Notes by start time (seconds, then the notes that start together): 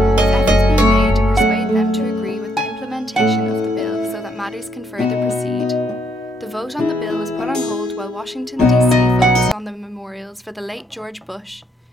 Already playing: F#1 F#2 F#3 A3 C#4 A4 F#5
0.18 C#4 D#5
0.47 F#1 D#5, muted steel-string acoustic guitar stroke
0.78 A3 C#5
1.09 F#1
1.37 F#2 A3 C#4 A4 F#5
1.69 A3
1.99 C#4
2.28 muted steel-string acoustic guitar stroke
2.57 G#5
3.16 A2 C#4 E4 A4 F#5
3.49 C#4
3.78 E4
4.08 muted steel-string acoustic guitar stroke
4.98 B2 B3 D#4 F#4
5.29 B3
5.60 D#4
5.89 muted steel-string acoustic guitar stroke
6.78 E3 E4 G#4
7.10 E4
7.39 F#4
7.55 G#4
7.70 muted steel-string acoustic guitar stroke
8.58 B1 B2 F#3 B3 D#4 F#4
8.91 D#5
9.20 C#4 F#5
9.35 D#4